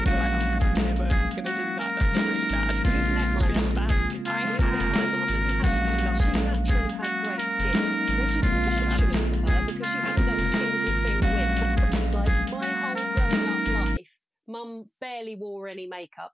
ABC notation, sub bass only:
X:1
M:4/4
L:1/16
Q:"Swing 16ths" 1/4=86
K:Bbm
V:1 name="Sub bass" clef=bass
B,,,6- B,,, z4 G,,, z2 A,,,2 | B,,,6- B,,, z4 F,,, z2 A,,,2 | B,,,6- B,,, z4 G,,, z2 A,,,2 | B,,,6- B,,, z4 F,,, z2 A,,,2 |
B,,,6- B,,, z4 G,,, z2 A,,,2 |]